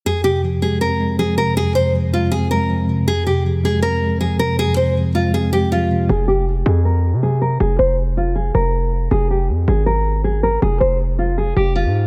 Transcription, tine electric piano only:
\new Staff \with { instrumentName = "Tine electric piano" } { \clef bass \time 4/4 \key f \minor \tempo 4 = 159 f,8 c8 f8 aes8 c'8 aes8 f8 c8 | f,8 c8 f8 aes8 c'8 aes8 f8 c8 | f,8 c8 f8 aes8 c'8 aes8 f8 c8 | f,8 c8 f8 aes8 c'8 aes8 f8 c8 |
r1 | r1 | r1 | r1 | }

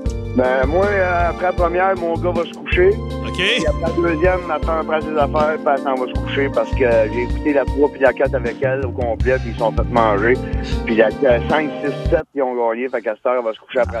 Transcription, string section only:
\new Staff \with { instrumentName = "String section" } { \time 4/4 \key d \phrygian \tempo 4 = 79 <d'' d'''>2. r8 <c'' c'''>8~ | <c'' c'''>2.~ <c'' c'''>8 r8 | <bes' bes''>2.~ <bes' bes''>8 r8 | <g' g''>1 | }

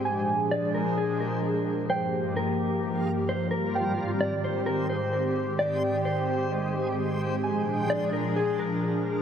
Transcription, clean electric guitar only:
\new Staff \with { instrumentName = "Clean electric guitar" } { \time 4/4 \key aes \lydian \tempo 4 = 130 r4 d''8 bes'8 aes'8 bes'4. | c''4 bes'2 c''8 bes'8 | r4 d''8 c''8 bes'8 c''4. | d''4 c''2. |
r4 d''8 bes'8 aes'8 bes'4. | }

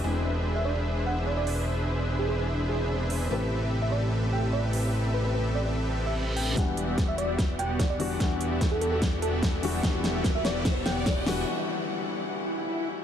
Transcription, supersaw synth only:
\new Staff \with { instrumentName = "Supersaw synth" } { \time 4/4 \key e \minor \tempo 4 = 147 <d' gis' b' c'' e''>1~ | <d' gis' b' c'' e''>1 | <c' g' a' b' e''>1~ | <c' g' a' b' e''>1 |
b2~ b8 <b fis' g' d'' fis''>4. | <b d'' e''>2.~ <b d'' e''>8 <b fis' g' d'' e''>8 | <fis' g' d'' e''>2~ <fis' g' d'' e''>8 <b fis' g' d'' fis''>4. | r1 | }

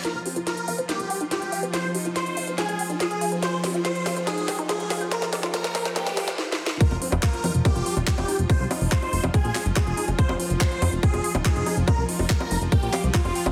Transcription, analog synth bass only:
\new Staff \with { instrumentName = "Analog synth bass" } { \clef bass \time 4/4 \key f \minor \tempo 4 = 142 r16 f,,16 r16 f,,16 r8 f,16 f,,16 r16 f,,16 r16 ees,,16 r16 f,,16 r16 f,,16 | r16 c,16 r16 f,,16 r8 f,,16 f,,16 r16 bes,,16 r16 bes,,16 r16 f,,16 r16 f,,16 | r16 f,,16 r16 f,,16 r8 f,16 f,,16 r16 f,,16 r16 ees,,16 r16 f,,16 r16 f,,16 | r16 c,16 r16 f,,16 r8 f,,16 f,,16 r16 bes,,16 r16 g,,16 r4 |
r16 f,,16 r16 f,,16 r8 f,16 f,,16 r16 f,,16 r16 ees,,16 r16 f,,16 r16 f,,16 | r16 c,16 r16 f,,16 r8 f,,16 f,,16 r16 bes,,16 r16 g,,16 r16 f,,16 r16 f,,16 | r16 f,,16 r16 f,,16 r8 f,16 f,,16 r16 f,,16 r16 ees,,16 r16 f,,16 r16 f,,16 | r16 c,16 r16 f,,16 r8 f,,16 f,,16 r16 bes,,16 r16 c,16 r16 f,,16 r16 f,,16 | }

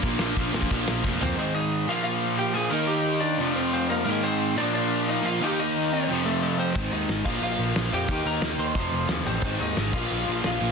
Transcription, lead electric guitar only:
\new Staff \with { instrumentName = "Lead electric guitar" } { \time 4/4 \key bes \mixolydian \tempo 4 = 179 <d' d''>2. r8 <c' c''>8 | <c' c''>8 <ees' ees''>4 <f' f''>8 <f' f''>4 <g' g''>8 <aes' aes''>8 | <bes' bes''>8 <g' g''>4 <d' d''>4 <c' c''>8 <c' c''>8 <bes bes'>8 | <bes bes'>8 <c' c''>4 <d' d''>8 <d' d''>4 <ees' ees''>8 <f' f''>8 |
<g' g''>8 <ees' ees''>4 <c' c''>4 <a a'>8 <a a'>8 <c' c''>8 | <c' c''>8 <ees' ees''>4 <f' f''>8 <f' f''>4 r8 <g' g''>8 | <g' g''>8 <bes' bes''>4 <c'' c'''>8 <c'' c'''>4 r8 <c' c''>8 | <c' c''>8 <ees' ees''>4 <f' f''>4. <f' f''>4 | }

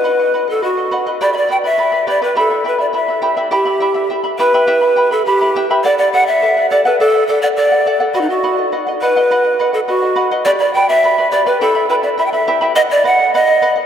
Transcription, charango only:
\new Staff \with { instrumentName = "Charango" } { \time 2/4 \key b \phrygian \tempo 4 = 104 <b' dis'' fis''>16 <dis'' fis''>16 <b' dis'' fis''>16 <dis'' fis''>16 <b' dis'' fis''>16 <dis'' fis''>16 <b' dis'' fis''>16 <b' dis'' fis''>16 | <g' b' d'' g'' b''>16 <b' d'' b''>16 <b' d'' g'' b''>16 <b' d'' b''>16 <b' d'' g'' b''>16 <b' d'' b''>16 <g' b' d'' g'' b''>16 <g' b' d'' g'' b''>16 | <e' g' e'' g'' b''>16 <e' e'' b''>16 <e' e'' g'' b''>16 <e' e'' b''>16 <e' e'' g'' b''>16 <e' e'' b''>16 <e' g' e'' g'' b''>16 <e' g' e'' g'' b''>16 | <e' g' e'' g'' b''>16 <e' e'' b''>16 <e' e'' g'' b''>16 <e' e'' b''>16 <e' e'' g'' b''>16 <e' e'' b''>16 <e' g' e'' g'' b''>16 <e' g' e'' g'' b''>16 |
<e' g' e'' g'' b''>16 <e' e'' b''>16 <e' e'' g'' b''>16 <e' e'' b''>16 <e' e'' g'' b''>16 <e' e'' b''>16 <e' g' e'' g'' b''>16 <e' g' e'' g'' b''>16 | <a' d'' fis''>16 <d'' fis''>16 <a' d'' fis''>16 <d'' fis''>16 <a' d'' fis''>16 <d'' fis''>16 <a' d'' fis''>16 <a' d'' fis''>16 | <a' d'' fis''>16 <d'' fis''>16 <a' d'' fis''>16 <d'' fis''>16 <a' d'' fis''>16 <d'' fis''>16 <a' d'' fis''>16 <a' d'' fis''>16 | <b' dis'' fis''>16 <dis'' fis''>16 <b' dis'' fis''>16 <dis'' fis''>16 <b' dis'' fis''>16 <dis'' fis''>16 <b' dis'' fis''>16 <b' dis'' fis''>16 |
<b' dis'' fis''>16 <dis'' fis''>16 <b' dis'' fis''>16 <dis'' fis''>16 <b' dis'' fis''>16 <dis'' fis''>16 <b' dis'' fis''>16 <b' dis'' fis''>16 | <g' b' d'' g'' b''>16 <b' d'' b''>16 <b' d'' g'' b''>16 <b' d'' b''>16 <b' d'' g'' b''>16 <b' d'' b''>16 <g' b' d'' g'' b''>16 <g' b' d'' g'' b''>16 | <e' g' e'' g'' b''>16 <e' e'' b''>16 <e' e'' g'' b''>16 <e' e'' b''>16 <e' e'' g'' b''>16 <e' e'' b''>16 <e' g' e'' g'' b''>16 <e' g' e'' g'' b''>16 | <b' dis'' fis''>16 <dis'' fis''>16 <b' dis'' fis''>16 <dis'' fis''>16 <b' dis'' fis''>16 <dis'' fis''>16 <b' dis'' fis''>16 <dis'' fis''>16 | }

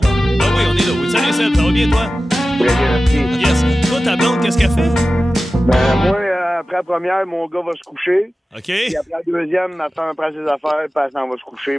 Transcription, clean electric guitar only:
\new Staff \with { instrumentName = "Clean electric guitar" } { \time 4/4 \key g \mixolydian \tempo 4 = 79 r8 <b d' f' ais'>8 r8 <b d' f' ais'>8 r8 <b d' f' ais'>8 r8 <b d' f' ais'>8 | r8 <b d' f' ais'>8 r8 <b d' f' ais'>8 r8 <b d' f' ais'>8 r8 <b d' f' ais'>8 | r1 | }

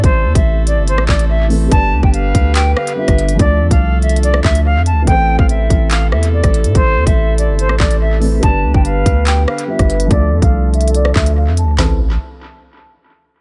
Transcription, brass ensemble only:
\new Staff \with { instrumentName = "Brass ensemble" } { \time 4/4 \key a \minor \tempo 4 = 143 << { <a e' a'>1 | <b g' b'>1 | <a f' a'>1 | <a e' a'>1~ |
<a e' a'>1 | <b g' b'>1 | <a f' a'>1 | <c a e' a'>8 r2. r8 | } \\ { c1 | d1~ | d1 | c1~ |
c1 | d1 | d1 | r1 | } >> }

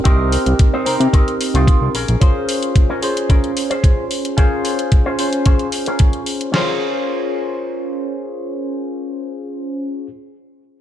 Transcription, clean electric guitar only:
\new Staff \with { instrumentName = "Clean electric guitar" } { \time 4/4 \key bes \dorian \tempo 4 = 111 <c' ees' bes'>8 r8. <c' ees' c''>16 r8 <c' ees' bes'>8 r16 <c' ees' f'>8. <des' aes' bes'>8~ | <des' aes' bes'>4 r16 <des' aes' bes'>16 r8 <des' aes' bes'>8 r16 <des' aes' c''>8. r8 | <des' aes' bes'>8 r8. <des' aes' c''>16 r8 <des' aes' c''>8 r16 <des' aes' bes'>8. r8 | <des' aes' bes'>1~ |
<des' aes' bes'>1 | }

